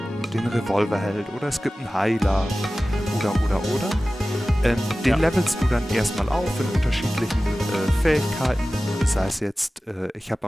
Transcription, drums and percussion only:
0.24 cross-stick medium
2.22 kick loud
2.22 crash loud
2.50 open hi-hat loud
2.64 cross-stick medium
2.78 kick loud
2.78 clap loud
2.93 cowbell medium
3.06 open hi-hat loud
3.21 cross-stick medium
3.35 kick loud
3.64 open hi-hat loud
3.64 cowbell medium
3.92 kick loud
3.92 clap loud
4.20 open hi-hat medium
4.35 cowbell medium
4.48 kick loud
4.77 open hi-hat loud
4.91 cross-stick medium
5.05 kick loud
5.05 clap loud
5.20 cowbell medium
5.33 open hi-hat loud
5.47 cross-stick medium
5.62 kick loud
5.89 open hi-hat loud
5.89 cowbell medium
6.18 kick loud
6.18 clap loud
6.46 open hi-hat loud
6.61 cowbell medium
6.75 kick loud
7.02 open hi-hat loud
7.18 cross-stick medium
7.31 kick loud
7.31 clap loud
7.46 cowbell medium
7.60 open hi-hat loud
7.75 cross-stick medium
7.88 kick loud
8.15 open hi-hat loud
8.15 cowbell medium
8.45 kick loud
8.45 clap loud
8.73 open hi-hat loud
8.88 cowbell loud
9.01 kick loud

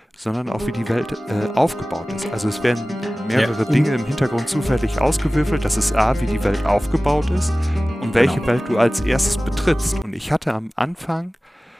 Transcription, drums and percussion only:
0.34 shaker medium
0.47 shaker soft
0.60 shaker medium
0.74 shaker soft
0.86 finger snap medium
0.86 shaker soft
1.01 shaker soft
1.14 shaker medium
1.28 shaker soft
1.41 shaker soft
1.54 shaker soft
1.68 shaker medium
1.82 shaker soft
1.94 shaker soft
2.09 shaker soft
2.22 finger snap medium
2.22 shaker medium
2.35 shaker soft
2.55 shaker soft
2.62 shaker soft
2.76 shaker medium
2.89 shaker soft
3.03 finger snap medium
3.03 shaker soft
3.17 shaker soft
3.30 shaker medium
3.44 shaker soft
3.53 shaker soft
3.58 shaker medium
3.62 shaker soft
3.71 shaker soft
3.85 shaker medium
3.98 shaker soft
4.11 shaker medium
4.24 shaker soft
4.38 finger snap medium
4.38 shaker medium
4.53 shaker soft
4.66 shaker medium
4.79 shaker soft
4.93 shaker medium
5.06 shaker soft
5.19 finger snap medium
5.19 shaker soft
5.33 shaker soft
5.47 shaker medium
5.60 shaker soft
5.75 shaker medium
5.87 shaker soft
6.00 shaker medium
6.15 shaker soft
6.27 shaker medium
6.42 shaker soft
6.54 finger snap medium
6.54 shaker medium
6.69 shaker soft
6.83 shaker soft
6.96 shaker soft
7.08 shaker medium
7.22 shaker soft
7.37 shaker soft
7.40 shaker soft
7.43 shaker soft
7.47 shaker soft
7.50 shaker soft
7.53 shaker soft
7.57 shaker soft
7.60 shaker soft
7.63 shaker medium
7.76 shaker soft
8.98 kick loud
8.98 shaker medium
9.12 shaker soft
9.25 shaker medium
9.39 shaker soft
9.52 shaker medium
9.65 shaker soft
9.79 shaker medium
9.93 shaker soft

